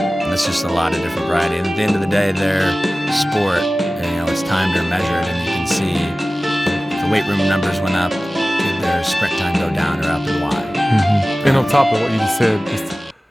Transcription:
Already playing: upright bass A1, nylon-string guitar D3 A3 D4, cuban tres D5
0.00 nylon-string guitar F4, violin F5
0.20 nylon-string guitar A3 D4 F4, cuban tres E4, violin D5, high bongo, high conga, claves, maracas
0.44 nylon-string guitar E3 G3 C#4 E4, cuban tres C#4, violin C#5, high bongo, high conga, maracas
0.68 nylon-string guitar G3 C#4 E4, cuban tres E4, violin A#4, high conga, maracas
0.92 nylon-string guitar E3 G3 C#4 E4, violin A4, high bongo, high conga, claves, maracas
1.16 upright bass E2, violin G4, cuban tres C#5, high bongo, maracas
1.40 muted nylon-string guitar stroke, high bongo, high conga, maracas
1.64 nylon-string guitar G3 C#4 E4, cuban tres G4, high bongo, high conga, maracas
1.87 upright bass D2, nylon-string guitar E3 G3 C#4 E4, high bongo, low bongo, high conga, claves, maracas
2.12 nylon-string guitar E4, cuban tres F4, high conga, maracas
2.35 nylon-string guitar D3 A3 D4 F4, high bongo, high conga, long guiro, claves, maracas
2.59 nylon-string guitar A3 D4 F4, cuban tres A4, violin A5, high conga, maracas
2.83 nylon-string guitar D3 A3 D4 F4, high bongo, high conga, short guiro, maracas
3.07 upright bass A1, cuban tres F4, violin G5, low conga, short guiro, claves, maracas
3.31 muted nylon-string guitar stroke, high bongo, high conga, long guiro, maracas
3.36 violin A5
3.55 nylon-string guitar A3 D4 F4, cuban tres D5, high bongo, high conga, maracas
3.78 upright bass A1, nylon-string guitar D3 A3 D4 F4, high bongo, low bongo, high conga, short guiro, maracas
4.03 nylon-string guitar A3 D4 F4, cuban tres E4, high bongo, high conga, short guiro, claves, maracas
4.26 nylon-string guitar E3 G3 C#4 E4, cuban tres C#4, high bongo, high conga, long guiro, maracas
4.50 nylon-string guitar G3 C#4 E4, cuban tres E4, violin A5, high conga, maracas
4.74 nylon-string guitar E3 G3 C#4 E4, high bongo, high conga, short guiro, claves, maracas
4.99 upright bass A2, cuban tres C#5, violin G5, high bongo, short guiro, maracas
5.22 muted nylon-string guitar stroke, high bongo, high conga, long guiro, maracas
5.26 violin A5
5.46 nylon-string guitar G3 C#4 E4, cuban tres G4, high bongo, high conga, maracas
5.69 upright bass D2, nylon-string guitar E3 G3 C#4 E4, high bongo, low bongo, high conga, short guiro, claves, maracas
5.95 nylon-string guitar G3 C#4 E4, cuban tres F4, high conga, short guiro, maracas
6.18 nylon-string guitar D3 A3 D4 F4, high bongo, high conga, long guiro, claves, maracas
6.42 nylon-string guitar A3 D4 F4, cuban tres A4, violin A5, high conga, maracas
6.66 nylon-string guitar D3 A3 D4 F4, high bongo, high conga, short guiro, maracas
6.90 upright bass D2, cuban tres F4, violin G5, high bongo, low conga, short guiro, claves, maracas
7.14 muted nylon-string guitar stroke, high bongo, high conga, long guiro, maracas
7.19 violin A5
7.38 nylon-string guitar A3 D4 F4, cuban tres D5, high bongo, high conga, maracas
7.62 upright bass A1, nylon-string guitar D3 A3 D4 F4, high bongo, low bongo, high conga, short guiro, maracas
7.87 nylon-string guitar A3 D4 F4, cuban tres E4, high bongo, high conga, short guiro, claves, maracas
8.11 nylon-string guitar E3 G3 C#4 E4, cuban tres C#4, high bongo, high conga, long guiro, maracas
8.35 nylon-string guitar G3 C#4 E4, cuban tres E4, violin A5, high conga, maracas
8.59 nylon-string guitar E3 G3 C#4 E4, high bongo, high conga, short guiro, claves, maracas
8.82 upright bass E2, cuban tres C#5, violin G5, high bongo, short guiro, maracas
9.07 violin A5, muted nylon-string guitar stroke, high bongo, high conga, long guiro, maracas
9.31 nylon-string guitar G3 C#4 E4, cuban tres G4, high bongo, high conga, maracas
9.54 upright bass D2, nylon-string guitar E3 G3 C#4 E4, high bongo, low bongo, high conga, short guiro, claves, maracas
9.78 nylon-string guitar G3 C#4 E4, cuban tres F4, high conga, short guiro, maracas
10.03 nylon-string guitar D3 A3 D4 F4, high bongo, high conga, long guiro, claves, maracas
10.27 nylon-string guitar A3 D4 F4, cuban tres A4, high conga, maracas
10.51 nylon-string guitar D3 A3 D4 F4, high bongo, high conga, short guiro, maracas
10.74 upright bass D2, cuban tres F4, violin G5, high bongo, low conga, short guiro, claves, maracas
10.98 muted nylon-string guitar stroke, high bongo, high conga, low conga, long guiro, maracas
11.03 violin F5
11.22 nylon-string guitar A3 D4 F4, violin A4, cuban tres D5, high bongo, high conga, maracas
11.46 upright bass A1, nylon-string guitar D3 A3 D4 F4, violin D5, high bongo, low bongo, high conga, short guiro, maracas
11.70 nylon-string guitar A3 D4 F4, cuban tres E4, violin F5, high bongo, high conga, short guiro, claves, maracas
11.93 nylon-string guitar E3 G3 C#4 E4, cuban tres C#4, violin E5, high bongo, high conga, long guiro, maracas
12.18 nylon-string guitar G3 C#4 E4, cuban tres E4, violin G5, high conga, maracas
12.41 nylon-string guitar E3 G3 C#4 E4, high bongo, high conga, short guiro, claves, maracas
12.65 upright bass E2, cuban tres C#5, high bongo, short guiro, maracas
12.90 muted nylon-string guitar stroke, high bongo, high conga, long guiro, maracas

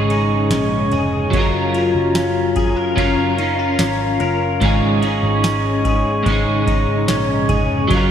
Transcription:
Already playing: picked electric bass G#1, clean electric guitar G#2 C#3 G#3 C#4 D#4 G#4, glass harmonica G#4 C#5 D#5 C#6
0.10 clean electric guitar D#4, ride
0.50 picked electric bass A#1, clean electric guitar C#4, snare, ride, tambourine
0.92 picked electric bass F1, clean electric guitar G#4, ride
1.30 picked electric bass F#1, clean electric guitar F#3 C#4, glass harmonica F4 F5 A#5, kick, ride
1.37 clean electric guitar F4 A#4
1.74 clean electric guitar F4, ride
1.95 picked electric bass F#1
2.15 clean electric guitar C#4, snare, ride, tambourine
2.56 clean electric guitar G#4, kick, ride
2.76 clean electric guitar A#4
2.96 picked electric bass F#1, clean electric guitar F#3 C#4 F4, kick, ride
3.00 clean electric guitar A#4
3.36 clean electric guitar D#4 F4 A#4, ride
3.42 clean electric guitar C#4
3.59 clean electric guitar F4
3.79 picked electric bass G#1, clean electric guitar C#4, snare, ride, tambourine
4.20 picked electric bass F#1, clean electric guitar A#4, ride
4.61 picked electric bass G#1, clean electric guitar G#2 C#3 G#3 C#4 D#4 G#4, glass harmonica G#4 D#5 C#6, kick, ride
5.02 clean electric guitar C#4 D#4 G#4, ride
5.07 clean electric guitar G#3
5.23 picked electric bass G#1
5.44 clean electric guitar C#4, snare, ride, tambourine
5.85 clean electric guitar G#4, kick, ride
6.23 picked electric bass G#1, clean electric guitar G#2 C#3 G#3, kick, ride
6.27 clean electric guitar G#3 C#4 D#4
6.32 clean electric guitar G#4
6.67 clean electric guitar D#4, kick, ride
7.08 picked electric bass A#1, clean electric guitar C#4, snare, ride, tambourine
7.49 picked electric bass F1, clean electric guitar G#4, kick, ride
7.87 picked electric bass F#1, clean electric guitar F#3 C#4, glass harmonica F4 C#5 F5 A#5, kick, ride
7.94 clean electric guitar F4 A#4

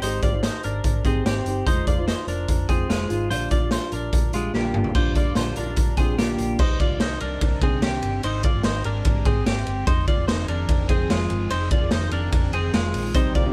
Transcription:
0.02 fingered electric bass G#1, steel-string acoustic guitar G#3 C4 D#4 G4 C5, clean electric guitar D#4 C5, closed hi-hat
0.22 fingered electric bass G#1, clean electric guitar F4 D5, kick, closed hi-hat
0.32 steel-string acoustic guitar D#4 G4 C5
0.43 clean electric guitar D#4 C5, snare, closed hi-hat
0.63 fingered electric bass G#1, clean electric guitar D4 A#4, closed hi-hat
0.84 fingered electric bass G#1, kick, closed hi-hat
1.05 fingered electric bass G#1, steel-string acoustic guitar C4 D#4 G4 C5, clean electric guitar C4 G#4, kick, closed hi-hat
1.25 fingered electric bass G#1, steel-string acoustic guitar C4 D#4 G4 C5, clean electric guitar C4 G4, snare, closed hi-hat
1.46 fingered electric bass G1, steel-string acoustic guitar C4 D#4 G4 C5, closed hi-hat
1.67 fingered electric bass F1, steel-string acoustic guitar F3 G#3 D#4 F4 C5, clean electric guitar D#4 C5, kick, closed hi-hat
1.87 fingered electric bass F1, clean electric guitar F4 D5, kick, closed hi-hat
1.99 steel-string acoustic guitar D#4 F4 C5
2.08 clean electric guitar D#4 C5, snare, closed hi-hat
2.27 fingered electric bass F1, clean electric guitar D4 A#4, closed hi-hat
2.48 fingered electric bass F1, kick, closed hi-hat
2.69 steel-string acoustic guitar G#3 D#4 F4 C5, clean electric guitar C4 G#4, kick, closed hi-hat
2.89 fingered electric bass F1, steel-string acoustic guitar G#3 D#4 F4 C5, clean electric guitar G#3 F4, snare, closed hi-hat
3.10 fingered electric bass G#1, steel-string acoustic guitar G#3 D#4 F4 C5, closed hi-hat
3.30 fingered electric bass A#1, steel-string acoustic guitar A#2 D3 G3 D4 F4, clean electric guitar F4 C5, closed hi-hat
3.51 fingered electric bass A#1, clean electric guitar F4 D5, kick, closed hi-hat
3.60 steel-string acoustic guitar G3 D4 F4
3.71 clean electric guitar F4 C5, snare, closed hi-hat
3.92 fingered electric bass A#1, clean electric guitar D4 A#4, closed hi-hat
4.13 fingered electric bass A#1, kick, closed hi-hat
4.33 fingered electric bass A#1, steel-string acoustic guitar D3 G3 D4 F4, clean electric guitar G#3 F4, closed hi-hat
4.54 fingered electric bass A#1, steel-string acoustic guitar D3 G3 D4 F4, clean electric guitar A#3 G4, snare
4.74 fingered electric bass G#1, steel-string acoustic guitar D3 G3 D4 F4, mid tom
4.84 floor tom
4.95 fingered electric bass A#1, steel-string acoustic guitar A#2 D3 G3 D4 F4, clean electric guitar F4 C5, kick, crash
5.15 clean electric guitar F4 D5, kick, closed hi-hat
5.35 fingered electric bass A#1, steel-string acoustic guitar A#2 D3 G3 D4 F4, clean electric guitar F4 C5, snare, closed hi-hat
5.56 fingered electric bass A#1, clean electric guitar D4 A#4, closed hi-hat
5.67 steel-string acoustic guitar G3 D4 F4
5.76 fingered electric bass A#1, kick, closed hi-hat
5.97 fingered electric bass A#1, steel-string acoustic guitar D3 G3 D4 F4, clean electric guitar C4 G#4, kick, closed hi-hat
6.18 fingered electric bass A#1, steel-string acoustic guitar A#2 D3 G3 D4 F4, clean electric guitar A#3 G4, snare, closed hi-hat
6.38 fingered electric bass A#1, closed hi-hat
6.59 fingered electric bass C2, string machine C3 D#3 C4 D4, clean electric guitar D#4 C5, kick, crash
6.80 clean electric guitar F4 D5, kick, ride
6.90 fingered electric bass C2
7.00 fingered electric bass C2, clean electric guitar D#4 C5, snare, ride
7.20 fingered electric bass C2, clean electric guitar D4 A#4, ride
7.41 fingered electric bass C2, kick, ride
7.62 fingered electric bass C2, clean electric guitar C4 G#4, kick, ride
7.82 fingered electric bass C2, clean electric guitar C4 G4, snare, ride
8.02 fingered electric bass G1, ride
8.22 fingered electric bass G#1, string machine G#3 G4, clean electric guitar D#4 C5, ride
8.43 clean electric guitar F4 D5, kick, ride
8.55 fingered electric bass G#1
8.63 fingered electric bass G#1, clean electric guitar D#4 C5, snare, ride
8.84 fingered electric bass G#1, clean electric guitar D4 A#4, ride
9.05 fingered electric bass G#1, kick, ride
9.25 fingered electric bass G#1, clean electric guitar C4 G#4, kick, ride
9.46 fingered electric bass G#1, clean electric guitar C4 G4, snare, ride
9.67 fingered electric bass G1, ride
9.87 fingered electric bass F1, string machine D#3 F3 G#4, clean electric guitar D#4 C5, kick, ride
10.08 clean electric guitar F4 D5, kick, ride
10.18 fingered electric bass F1
10.28 fingered electric bass F1, clean electric guitar D#4 C5, snare, ride
10.48 fingered electric bass F1, clean electric guitar D4 A#4, ride
10.69 fingered electric bass F1, kick, ride
10.89 fingered electric bass F1, clean electric guitar C4 G#4, kick, ride
11.10 fingered electric bass F1, clean electric guitar G#3 F4, snare, ride
11.30 fingered electric bass G1, ride
11.50 fingered electric bass F1, clean electric guitar D#4 C5, ride
11.71 clean electric guitar F4 D5, kick, ride
11.82 fingered electric bass F1
11.91 fingered electric bass F1, clean electric guitar D#4 C5, snare, ride
12.11 fingered electric bass F1, clean electric guitar D4 A#4, ride
12.32 fingered electric bass F1, kick, ride
12.53 fingered electric bass F1, clean electric guitar C4 G#4, ride
12.74 fingered electric bass F1, clean electric guitar G#3 F4, snare, ride
12.94 fingered electric bass A#1, open hi-hat, ride
13.14 fingered electric bass C2, steel-string acoustic guitar C3 G3 C4 D#4 G4 D5, string machine C3 D5, clean electric guitar D#4 C5, kick, hi-hat pedal, ride
13.35 clean electric guitar F4 D5, kick, ride
13.45 fingered electric bass C2, steel-string acoustic guitar C3 G3 C4 D#4 G4 D5

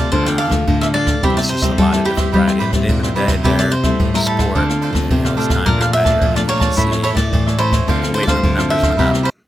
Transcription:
Already playing: nylon-string guitar C3, cavaquinho C5 F5
0.12 nylon-string guitar D3 A3 D4 F4, cavaquinho D4 A4 C5 D5 F5, kick, ride
0.26 cavaquinho A4 D5 F5 G5, cross-stick
0.38 cavaquinho D4 A4 D5 F5, ride
0.50 nylon-string guitar D3 A3 D4 F4, muted cavaquinho stroke, kick, cross-stick, ride
0.67 nylon-string guitar A2 D3, kick, ride
0.81 cavaquinho A4 D5 E5 F5, cross-stick
0.94 nylon-string guitar A3 D4 F4, cavaquinho D4 A4 D5 F5, ride
1.07 cavaquinho A4 D5 F5, kick, cross-stick, ride
1.23 nylon-string guitar C3 G3 C4 E4, cavaquinho E4 G4 C5 E5, kick, ride
1.37 cavaquinho G4 D5 E5, cross-stick
1.49 cavaquinho C5, muted cavaquinho stroke, ride
1.62 nylon-string guitar G3 C4 E4, cavaquinho G4 C5 E5, kick, cross-stick, ride
1.78 nylon-string guitar G2 G3, cavaquinho A4, kick, ride
1.92 nylon-string guitar G3 C4 E4, cavaquinho G4 C5 E5, cross-stick
2.04 cavaquinho E4 G4 C5 E5, ride
2.17 cavaquinho G4 C5 E5, kick, cross-stick, ride
2.32 nylon-string guitar C3 G3 C4 E4, cavaquinho E4 G4 C5 E5, kick, ride
2.47 cavaquinho G4 C5 E5, cross-stick
2.59 nylon-string guitar A2, cavaquinho E4 G4 C5 E5, ride
2.72 nylon-string guitar G3 C4 E4, muted cavaquinho stroke, kick, cross-stick, ride
2.89 nylon-string guitar G2 A#2, kick, ride
3.03 cavaquinho G4 C5 E5, cross-stick
3.15 nylon-string guitar C3 G3 C4 E4, cavaquinho E4 G4 C5 E5, ride
3.27 cavaquinho G4 C5 E5, kick, cross-stick, ride
3.43 nylon-string guitar C3 G3 A3 E4, cavaquinho E4 G4 A4 C5 E5, kick, ride
3.59 cavaquinho A4 C5 D5 E5, cross-stick
3.71 cavaquinho C5, muted cavaquinho stroke, ride
3.83 nylon-string guitar G3 A3 E4, cavaquinho A4 C5 E5, kick, cross-stick, ride
3.99 nylon-string guitar G2 A2, kick, ride
4.14 nylon-string guitar G3 A3 E4, cavaquinho A4 A#4 C5 E5, cross-stick
4.26 cavaquinho E4 A4 C5 E5, ride
4.39 cavaquinho A4 C5 E5, kick, cross-stick, ride
4.55 nylon-string guitar D3 A3 C4 F4, cavaquinho D4 A4 C5 F5, kick, ride
4.69 cavaquinho A4 C5 F5, cross-stick
4.81 cavaquinho D4 A4 C5 F5, ride
4.93 nylon-string guitar D3 A3 C4 F4, muted cavaquinho stroke, kick, cross-stick, ride
5.10 nylon-string guitar A2 C3, kick, ride
5.25 cavaquinho A4 C5 F5, cross-stick
5.37 nylon-string guitar A3 C4 F4, cavaquinho D4 A4 C5 F5, ride
5.50 cavaquinho A4 C5 F5, kick, cross-stick, ride
5.65 nylon-string guitar A#2 A3 D4 F4, cavaquinho A#4 D5 F5 A5, kick, ride
5.80 cavaquinho D5 F5 A5, cross-stick
5.93 cavaquinho E5, muted cavaquinho stroke, ride
6.05 nylon-string guitar A3 D4 F4, cavaquinho D5 F5 A5, kick, cross-stick, ride
6.21 nylon-string guitar A#2 F3, kick, ride
6.35 nylon-string guitar A3 D4 F4, cavaquinho D5 F5 A5, cross-stick
6.48 cavaquinho A#4 C#5 D5 F5 A5, ride
6.60 cavaquinho D5 F5 A5, kick, cross-stick, ride
6.76 nylon-string guitar A2 A3 C#4 E4, cavaquinho E4 A4 C#5 E5, kick, ride
6.91 cavaquinho A4 C#5 E5, cross-stick
7.03 cavaquinho E4 A4 C#5 E5, ride
7.15 nylon-string guitar A2 A3 E4, cavaquinho D5, muted cavaquinho stroke, kick, cross-stick, ride
7.32 nylon-string guitar A2 E3, kick, ride
7.46 cavaquinho A4 C#5 E5, cross-stick
7.58 nylon-string guitar A3 C#4 E4, cavaquinho E4 A4 C5 C#5 E5, ride
7.72 cavaquinho A4 C#5 E5, kick, cross-stick, ride
7.87 nylon-string guitar D3 A3 C4 F4, cavaquinho D4 A4 C5 F5, kick, ride
8.02 cavaquinho A4 C5 F5, cross-stick
8.14 cavaquinho C5, muted cavaquinho stroke, ride
8.23 nylon-string guitar A3, cavaquinho D5
8.27 nylon-string guitar C4 F4, cavaquinho A4 C5 F5, kick, cross-stick, ride
8.43 nylon-string guitar A2 D3, kick, ride
8.57 nylon-string guitar A3 C4 F4, cavaquinho A4 C5 F5, cross-stick
8.70 cavaquinho D4 A4 C5 E5 F5, ride
8.82 cavaquinho A4 C5 F5, kick, cross-stick, ride
8.97 nylon-string guitar C3 G3 A#3 E4, cavaquinho E4 A#4 C5 E5, kick, ride
9.12 cavaquinho A#4 C5 E5, cross-stick
9.23 cavaquinho E4 A#4 C5 E5, ride

